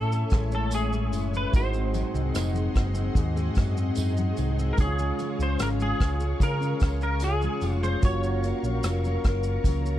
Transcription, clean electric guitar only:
Already playing: A4
0.55 A4
0.75 G#4
1.37 B4
1.56 C5
2.36 A#4
4.73 A#4
4.80 G#4
5.43 C5
5.62 A#4
5.82 G#4
6.43 A#4
7.03 A#4
7.24 G#4
7.71 F#4
7.83 C5
8.05 C#5

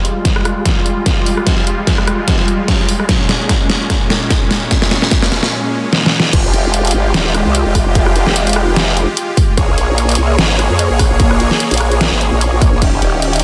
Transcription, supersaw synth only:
Already playing: G3 G#3 F4
3.09 A#2 C#4
6.33 G#3 F4 G4
9.58 A#3 G#4 C#5
12.82 D#3 C#4 G4

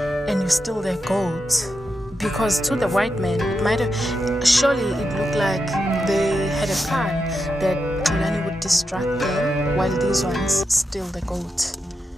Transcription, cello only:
2.24 D3
2.68 B2
3.12 A2
3.40 G2
3.55 A2
4.00 B2
4.56 B2
5.00 D3
5.72 G3
5.87 E3
6.31 D3
6.91 E3
7.32 D3
8.06 E3
8.95 B2
9.23 D3
9.79 B2
10.36 G2

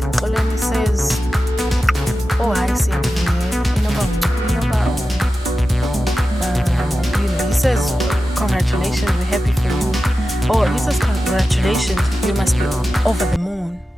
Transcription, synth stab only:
4.86 B3 D4 F#4
5.46 B3 D4 F#4
5.83 B3 D4 A4
6.07 B3 D4 F#4
6.79 B3 D4 F#4
7.39 B3 D4 F#4
7.76 B3 D4 A4
8.00 B3 D4 F#4
8.73 B3 D4 F#4
9.33 B3 D4 F#4
9.70 B3 D4 A4
9.94 B3 D4 F#4
10.66 B3 D4 F#4
11.26 B3 D4 F#4
11.63 B3 D4 A4
11.75 B3 D4 A4
12.23 B3 D4 A4
12.60 B3 D4 F#4
13.20 B3 D4 F#4

